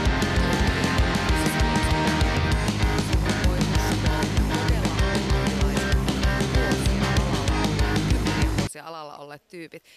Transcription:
<<
  \new Staff \with { instrumentName = "Overdriven electric guitar" } { \clef bass \time 4/4 \key aes \lydian \tempo 4 = 194 <f aes c' f'>8 <f aes c' f'>8 <f aes c' f'>8 <f aes c' f'>8 <f aes c' f'>8 <f aes c' f'>8 <f aes c' f'>8 <f aes c' f'>8 | <ees bes ees' g'>8 <ees bes ees' g'>8 <ees bes ees' g'>8 <ees bes ees' g'>8 <ees bes ees' g'>8 <ees bes ees' g'>8 <ees bes ees' g'>8 <ees bes ees' g'>8 | <aes, ees aes>8 <aes, ees>8 <aes, ees aes>8 <aes, ees>8 <aes, ees>8 <aes, ees aes>8 <aes, ees>8 <aes, ees>8 | <aes, ees aes>8 <aes, ees>8 <aes, ees aes>8 <aes, ees>8 <aes, ees>8 <aes, ees aes>8 <aes, ees>8 <aes, ees>8 |
<c g c'>8 <c g>8 <c g c'>8 <c g>8 <c g>8 <c g c'>8 <c g>8 <c g>8 | <c g c'>8 <c g>8 <c g c'>8 <c g>8 <c g>8 <c g c'>8 <c g>8 <c g>8 | <aes, ees aes>8 <aes, ees>8 <aes, ees aes>8 <aes, ees>8 <aes, ees>8 <aes, ees aes>8 <aes, ees>8 <aes, ees>8 | }
  \new Staff \with { instrumentName = "Distorted electric guitar" } { \clef bass \time 4/4 \key aes \lydian <f, c f>8 <f, c f>8 <f, c f>8 <f, c f>8 <f, c f>8 <f, c f>8 <f, c f>8 <f, c f>8 | <ees bes ees'>8 <ees bes ees'>8 <ees bes ees'>8 <ees bes ees'>8 <ees bes ees'>8 <ees bes ees'>8 <ees bes ees'>8 <ees bes ees'>8 | r1 | r1 |
r1 | r1 | r1 | }
  \new Staff \with { instrumentName = "Picked electric bass" } { \clef bass \time 4/4 \key aes \lydian f,,8 f,,8 f,,8 c,8 f,,8 f,,8 f,,4 | ees,8 ees,8 ees,8 bes,8 ees,8 ees,8 g,,4 | aes,,8 aes,,8 aes,,8 aes,,8 aes,,8 aes,,8 aes,,8 aes,,8 | aes,,8 aes,,8 aes,,8 aes,,8 aes,,8 aes,,8 aes,,8 aes,,8 |
c,8 c,8 c,8 c,8 c,8 c,8 c,8 c,8 | c,8 c,8 c,8 c,8 c,8 c,8 c,8 g,,8 | aes,,8 aes,,8 aes,,8 aes,,8 aes,,8 aes,,8 aes,,8 aes,,8 | }
  \new DrumStaff \with { instrumentName = "Drums" } \drummode { \time 4/4 <cymc bd>8 sn8 <cymc bd>8 sn16 bd16 <cymc bd>8 sn8 <cymc bd>8 sn8 | <cymc bd>8 sn8 <cymc bd>8 sn16 bd16 <cymc bd>8 sn8 <bd sn>8 tomfh8 | <cymc bd>8 sn8 <hho bd>8 sn8 <hho bd>8 sn8 <hho bd>8 sn8 | <hho bd>8 sn8 <hho bd>8 sn8 <hho bd>8 sn8 <hho bd>8 sn8 |
<cymc bd>8 sn8 <hho bd>8 sn8 <hho bd>8 sn8 <hho bd>8 sn8 | <hho bd>8 sn8 <hho bd>8 sn8 <bd sn>8 sn8 <bd sn>8 sn8 | <cymc bd>8 sn8 <hho bd>8 sn8 <hho bd>8 sn8 <hho bd>8 sn8 | }
>>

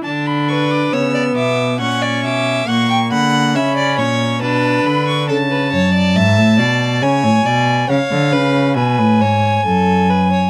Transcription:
<<
  \new Staff \with { instrumentName = "Violin" } { \time 3/4 \key b \minor \tempo 4 = 69 a''16 b''16 cis'''16 d'''16 e'''8 d'''8 cis'''8 d'''8 | cis'''8 b''8 b''8 cis'''8 a''8 b''16 cis'''16 | a''2 gis''4 | eis''4 gis''2 | }
  \new Staff \with { instrumentName = "Violin" } { \time 3/4 \key b \minor r8 b'8 cis''16 d''16 e''8 fis''16 d''16 e''8 | fis''16 g''16 fis''8 e''16 d''16 cis''8 b'4 | a'16 b'16 cis''16 d''16 e''8 d''8 cis''8 d''8 | cis''8 b'8 b'8 cis''8 a'8 b'16 cis''16 | }
  \new Staff \with { instrumentName = "Viola" } { \time 3/4 \key b \minor d'4 b4 cis'4 | ais4 cis'4 d'4 | r2. | r2. | }
  \new Staff \with { instrumentName = "Cello" } { \clef bass \time 3/4 \key b \minor d4 cis8 b,8 ais,8 b,8 | ais,8 d8 cis8 ais,8 b,8 d8 | cis8 fis,8 gis,16 a,16 b,8 cis16 a,16 b,8 | cis16 d16 cis8 b,16 a,16 gis,8 fis,4 | }
>>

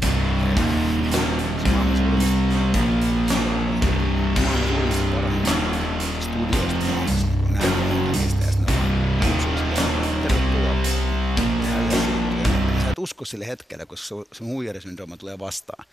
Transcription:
<<
  \new Staff \with { instrumentName = "Distorted electric guitar" } { \clef bass \time 4/4 \key c \minor \tempo 4 = 56 <c, g, c>8 <ees, bes, ees>4 <c g c'>4 <bes, f bes>4 <c, g, c>8 | <c, g, c>4 <ees, bes, ees>4 <f, c f>8 <c, g,>8 <fis, des fis>8 <c, g,>8 | <c, g, c>8 <ees, bes, ees>4 <c g c'>4 <bes, f bes>4 <c, g, c>8 | }
  \new Staff \with { instrumentName = "Distorted electric guitar" } { \clef bass \time 4/4 \key c \minor <c, g, c>8 <ees, bes, ees>4 <c g c'>4 <bes, f bes>4 <c, g, c>8 | <c, g, c>4 <ees, bes, ees>4 <f, c f>8 <c, g,>8 <fis, des fis>8 <c, g,>8 | <c, g, c>8 <ees, bes, ees>4 <c g c'>4 <bes, f bes>4 <c, g, c>8 | }
  \new Staff \with { instrumentName = "Overdriven electric guitar" } { \clef bass \time 4/4 \key c \minor <c, g, c>8 <ees, bes, ees>4 <c g c'>4 <bes, f bes>4 <c, g, c>8 | <c, g, c>4 <ees, bes, ees>4 <f, c f>8 <c, g,>8 <fis, des fis>8 <c, g,>8 | <c, g, c>8 <ees, bes, ees>4 <c g c'>4 <bes, f bes>4 <c, g, c>8 | }
  \new Staff \with { instrumentName = "Picked electric bass" } { \clef bass \time 4/4 \key c \minor c,,8 ees,,4 c,4 bes,,4 c,,8 | c,,4 ees,,4 f,,8 c,,8 fis,,8 c,,8 | c,,8 ees,,4 c,4 bes,,4 c,,8 | }
  \new DrumStaff \with { instrumentName = "Drums" } \drummode { \time 4/4 <hh bd>8 <hh bd>8 <hh sn>16 hh16 <hh bd>8 hh16 sn16 <hh bd>16 hh16 <hh sn>8 <hh bd>8 | <cymc bd>8 hh8 <hh sn>16 hh16 hh8 <hh bd>16 <hh sn>16 hh8 <hh sn>8 hh16 hh16 | <hh bd>8 <hh bd>8 <hh sn>16 hh16 <hh bd>8 hh8 <hh bd>16 hh16 <hh sn>8 <hh bd>8 | }
>>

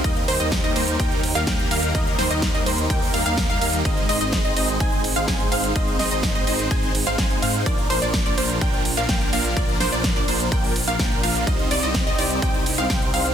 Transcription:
<<
  \new Staff \with { instrumentName = "Synth pluck" } { \time 4/4 \key ees \major \tempo 4 = 126 ees''8 c''16 ees''8 ees''16 c''8 g''8 r16 f''16 g''8 f''8 | ees''8 c''16 ees''8 ees''16 c''8 g''8 f''16 f''8 f''16 f''8 | ees''8 ees''16 ees''8 ees''16 ees''8 aes''8 r16 f''16 aes''8 f''8 | ees''8 ees''16 ees''8 ees''16 ees''8 aes''8 r16 f''16 aes''8 f''8 |
d''8 c''16 d''8 d''16 c''8 g''8 r16 f''16 g''8 f''8 | d''8 c''16 d''8 d''16 c''8 g''8 r16 f''16 g''8 f''8 | ees''8 d''16 ees''8 ees''16 d''8 g''8 r16 f''16 g''8 f''8 | }
  \new Staff \with { instrumentName = "Supersaw synth" } { \time 4/4 \key ees \major <g bes ees' bes' ees''>8 <g bes ees' bes' c''>16 <g bes ees' bes' ees''>8 <g bes ees' bes' ees''>16 <g bes ees' bes' c''>8 <g bes ees' bes' g''>8 r16 <g bes ees' bes' f''>16 <g bes ees' bes' g''>8 <g bes ees' bes' f''>8 | <g bes ees' bes' ees''>8 <g bes ees' bes' c''>16 <g bes ees' bes' ees''>8 <g bes ees' bes' ees''>16 <g bes ees' bes' c''>8 <g bes ees' bes' g''>8 <g bes ees' bes' f''>16 <g bes ees' bes' f''>8 <g bes ees' bes' f''>16 <g bes ees' bes' f''>8 | <aes c' ees' c'' ees''>8 <aes c' ees' c'' ees''>16 <aes c' ees' c'' ees''>8 <aes c' ees' c'' ees''>16 <aes c' ees' c'' ees''>8 <aes c' ees' c'' aes''>8 r16 <aes c' ees' c'' f''>16 <aes c' ees' c'' aes''>8 <aes c' ees' c'' f''>8 | <aes c' ees' c'' ees''>8 <aes c' ees' c'' ees''>16 <aes c' ees' c'' ees''>8 <aes c' ees' c'' ees''>16 <aes c' ees' c'' ees''>8 <aes c' ees' c'' aes''>8 r16 <aes c' ees' c'' f''>16 <aes c' ees' c'' aes''>8 <aes c' ees' c'' f''>8 |
<f bes d' bes' d''>8 <f bes d' bes' c''>16 <f bes d' bes' d''>8 <f bes d' bes' d''>16 <f bes d' bes' c''>8 <f bes d' bes' g''>8 r16 <f bes d' bes' f''>16 <f bes d' bes' g''>8 <f bes d' bes' f''>8 | <f bes d' bes' d''>8 <f bes d' bes' c''>16 <f bes d' bes' d''>8 <f bes d' bes' d''>16 <f bes d' bes' c''>8 <f bes d' bes' g''>8 r16 <f bes d' bes' f''>16 <f bes d' bes' g''>8 <f bes d' bes' f''>8 | <g c' ees' c'' ees''>8 <g c' ees' c'' d''>16 <g c' ees' c'' ees''>8 <g c' ees' c'' ees''>16 <g c' ees' c'' d''>8 <g c' ees' c'' g''>8 r16 <g c' ees' c'' f''>16 <g c' ees' c'' g''>8 <g c' ees' c'' f''>8 | }
  \new Staff \with { instrumentName = "Analog synth pad" } { \time 4/4 \key ees \major <ees ees' g' bes'>1~ | <ees ees' g' bes'>1 | <aes c'>1~ | <aes c'>1 |
<f bes d'>1~ | <f bes d'>1 | <c c' ees' g'>1 | }
  \new Staff \with { instrumentName = "Detuned saw bass" } { \clef bass \time 4/4 \key ees \major ees,8 ees,16 ees,8 ees,16 ees,8 ees,8. ees,16 ees,8 ees,8 | ees,8 ees,16 ees,8 ees,16 ees,8 ees,8 ees,16 ees,8 ees,16 ees,8 | aes,,8 aes,,16 aes,,8 aes,,16 aes,,8 aes,,8. aes,,16 aes,,8 aes,,8 | aes,,8 aes,,16 aes,,8 aes,,16 aes,,8 aes,,8. aes,,16 aes,,8 aes,8 |
bes,,8 bes,,16 bes,,8 bes,,16 bes,,8 bes,,8. bes,,16 bes,,8 bes,,8 | bes,,8 bes,,16 bes,,8 bes,,16 bes,,8 bes,,8. bes,,16 bes,,8 bes,,8 | c,8 c,16 c,8 c,16 c,8 c,8. c,16 c,8 c,8 | }
  \new DrumStaff \with { instrumentName = "Drums" } \drummode { \time 4/4 <hh bd cymr>16 hh16 <hho cymr>16 hh16 <hh bd cymr sn>16 hh16 <hho cymr>16 hh16 <hh bd cymr>16 hh16 <hho cymr>16 hh16 <hh bd cymr sn>16 hh16 <hho cymr>16 hh16 | <hh bd cymr>16 hh16 <hho cymr sn>16 hh16 <hh bd cymr sn>16 hh16 <hho cymr>16 hh16 <hh bd cymr>16 hho16 <hho cymr>16 hh16 <hh bd cymr sn>16 hh16 <hho cymr>16 hh16 | <hh bd cymr>16 hh16 <hho cymr>16 hh16 <hh bd cymr sn>16 hh16 <hho cymr>16 hh16 <hh bd cymr>16 hh16 <hho cymr>16 hh16 <hh bd cymr sn>16 hh16 <hho cymr>16 hh16 | <hh bd cymr>16 hh16 <hho cymr sn>16 hh16 <hh bd cymr sn>16 hh16 <hho cymr>16 hh16 <hh bd cymr>16 hh16 <hho cymr>16 hh16 <hh bd cymr sn>16 hh16 <hho cymr>16 hh16 |
<hh bd cymr>16 hh16 <hho cymr>16 hh16 <hh bd cymr sn>16 hh16 <hho cymr>16 hh16 <hh bd cymr>16 hh16 <hho cymr>16 hh16 <hh bd cymr sn>16 hh16 <hho cymr>16 hh16 | <hh bd cymr>16 hh16 <hho cymr sn>16 hh16 <hh bd cymr sn>16 hh16 <hho cymr>16 hh16 <hh bd cymr>16 hho16 <hho cymr>16 hh16 <hh bd cymr sn>16 hh16 <hho cymr>16 hh16 | <hh bd cymr>16 hh16 <hho cymr>16 hh16 <hh bd cymr sn>16 hh16 <hho cymr>16 hh16 <hh bd cymr>16 hh16 <hho cymr>16 hh16 <hh bd cymr sn>16 hh16 <hho cymr>16 hh16 | }
>>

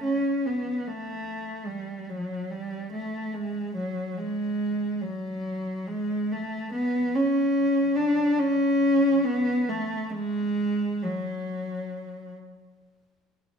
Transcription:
\new Staff \with { instrumentName = "Cello" } { \time 4/4 \key fis \minor \tempo 4 = 70 cis'8 b8 a4 g8 fis8 g8 a8 | gis8 fis8 gis4 fis4 gis8 a8 | b8 cis'4 d'8 cis'4 b8 a8 | gis4 fis4. r4. | }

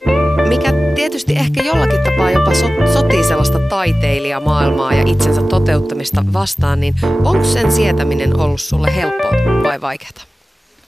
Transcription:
<<
  \new Staff \with { instrumentName = "Electric slide guitar" } { \time 4/4 \key d \minor \tempo 4 = 99 d''8 d''4 r4 c''16 a'16 d''16 c''16 a'16 d''16 | c''16 a'16 d''8 d''2. | r1 | r2 r8 c''16 g'16 d''16 c''16 g'16 d''16 | }
  \new Staff \with { instrumentName = "Reed electric piano" } { \time 4/4 \key d \minor <c' e' f' a'>8 <c' e' f' a'>4. r4. <c' e' f' a'>8 | <c' e' f' a'>8 <c' e' f' a'>4. r4. <c' e' f' a'>8 | <bes d' f' a'>8 <bes d' f' a'>4. r4. <bes d' f' a'>8 | <bes d' f' a'>8 <bes d' f' a'>4. r4. <bes d' f' a'>8 | }
  \new Staff \with { instrumentName = "Fingered electric bass" } { \clef bass \time 4/4 \key d \minor d,4 d,8 r8 d8 r16 c,4 d,16~ | d,8 a,,4 c,8 r16 a,,8 r8 d,8 r16 | g,,4 g,,8 r8 g,8 r16 f,,4 g,,16~ | g,,8 d,4 f,,8 r16 d,8 r8 bes,,8 r16 | }
>>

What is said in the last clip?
mikä tietysti ehkä jollakin tapaa jopa so, sotii sellaista taiteilijamaailmaa ja itsensä toteuttamista vastaan, niin onko sen sietäminen ollut sulle helppoa vai vaikeaa?